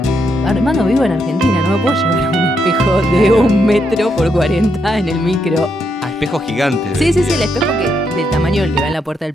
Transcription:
0.04 1.20 C2 medium
0.04 0.45 C3 medium
0.04 0.49 E3 medium
0.04 0.74 G3 medium
0.04 0.27 C4 medium
0.04 1.19 E4 medium
0.28 1.65 C4 medium
0.49 0.91 E3 medium
0.74 2.12 G3 medium
0.96 1.37 E3 medium
1.20 1.42 E4 medium
1.41 2.58 G2 medium
1.41 1.83 C3 medium
1.41 2.56 E4 medium
1.41 1.89 C5 medium
1.65 2.77 C4 medium
1.87 2.29 E3 medium
1.87 2.30 E5 medium
2.12 3.48 G3 medium
2.33 2.75 E3 medium
2.33 2.57 F#5 medium
2.57 2.79 E4 medium
2.57 2.81 E5 medium
2.80 3.96 C2 medium
2.80 3.21 C3 medium
2.80 3.95 E4 medium
2.80 3.01 C5 medium
3.02 4.15 C4 medium
3.02 3.91 C5 medium
3.25 3.67 E3 medium
3.49 4.18 G3 medium
3.72 4.13 E3 medium
3.96 4.18 E4 medium
4.18 5.34 D2 medium
4.18 4.59 D3 medium
4.18 4.40 F#4 medium
4.41 5.53 F#4 medium
4.64 5.05 A3 medium
4.88 5.80 D4 medium
5.10 5.33 E3 medium
5.33 5.56 F#3 medium
5.56 5.97 G2 medium
5.56 6.71 G4 medium
5.80 6.92 D4 medium
6.02 6.43 D3 medium
6.26 6.91 B3 medium
6.48 6.89 D3 medium
6.72 6.92 G4 medium
6.94 8.10 G1 medium
6.94 7.35 G2 medium
6.94 8.11 G4 medium
7.17 7.30 B3 medium
7.30 8.32 D4 soft
7.41 7.82 D3 medium
7.62 8.93 B3 medium
7.62 7.85 G4 medium
7.62 7.84 E5 medium
7.84 8.27 D3 medium
7.84 8.06 F4 medium
7.84 8.07 D5 medium
8.07 8.52 B4 medium
8.11 8.33 G4 medium
8.31 8.93 D2 medium
8.31 8.73 G2 medium
8.31 8.93 G4 medium
8.56 8.93 D4 medium
8.77 8.93 D3 medium
8.77 8.92 A#5 medium

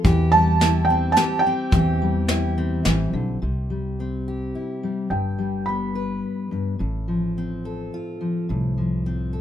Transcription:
0.00 0.90 C4 medium
0.04 1.13 E2 loud
0.04 1.73 E3 medium
0.04 1.17 G4 medium
0.04 kick loud
0.04 closed hi-hat medium
0.32 2.01 G3 medium
0.32 0.90 A5 loud
0.61 2.30 E4 medium
0.61 snare medium
0.61 closed hi-hat medium
0.85 1.16 G5 medium
0.90 1.46 C4 medium
1.12 1.41 A5 loud
1.17 1.74 G4 medium
1.17 snare medium
1.17 closed hi-hat medium
1.39 2.79 G5 loud
1.47 2.57 C4 medium
1.72 2.81 E2 loud
1.72 2.84 E3 medium
1.72 4.27 G4 medium
1.72 kick loud
1.72 closed hi-hat medium
2.02 3.39 G3 medium
2.28 3.39 E4 medium
2.28 snare medium
2.28 closed hi-hat medium
2.58 3.39 C4 medium
2.85 3.11 A1 medium
2.85 3.13 E3 medium
2.85 snare medium
2.85 closed hi-hat medium
3.13 3.39 B1 medium
3.13 3.41 D3 medium
3.42 4.51 C2 medium
3.42 5.11 C3 medium
3.70 4.82 G3 soft
4.00 5.09 C4 soft
4.28 5.95 G4 medium
4.55 5.08 E4 soft
4.83 5.08 G3 soft
5.10 6.20 G1 medium
5.10 6.50 G2 medium
5.10 5.69 G5 medium
5.39 6.77 G3 soft
5.66 6.78 B3 soft
5.66 6.47 B5 medium
5.95 6.77 B4 medium
6.51 6.79 G2 medium
6.79 7.89 A1 medium
6.79 8.46 A2 medium
7.08 8.19 F3 soft
7.38 9.06 C4 soft
7.65 8.47 A4 medium
7.94 8.47 F4 medium
8.21 8.76 F3 medium
8.49 9.40 C2 medium
8.49 9.40 A2 medium
8.78 9.40 F3 soft
9.06 9.40 C4 soft
9.33 9.40 A4 soft

